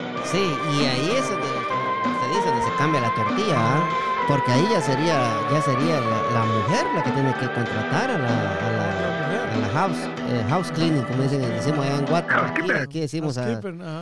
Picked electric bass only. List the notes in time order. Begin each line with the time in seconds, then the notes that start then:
0.01 B1
0.17 C2
0.79 A1
1.11 C3
1.73 C2
2.03 A1
2.34 D#2
2.66 F2
3.29 D2
3.60 F3
4.22 F2
4.54 D2
4.85 D#2
5.17 D2
5.78 C#2
6.11 D3
6.73 D2
7.04 C#2
7.35 D2
7.67 E2
8.30 D2
8.60 E3
9.23 E2
9.54 D2
9.86 E2
10.17 E2
10.63 E2
11.12 E2
11.43 E2
11.89 E2
12.36 E2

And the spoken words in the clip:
sí, y ahí es donde, usted- como usted dice, donde se cambia la tortilla. ¿ah? Porque ahí ya sería, ya sería la, la mujer la que tiene que contratar a la, Ah, a la otra mujer. a la house, eh, house cleaning, como house dicen, clean, decimos allá en Guate, aquí, decimos a.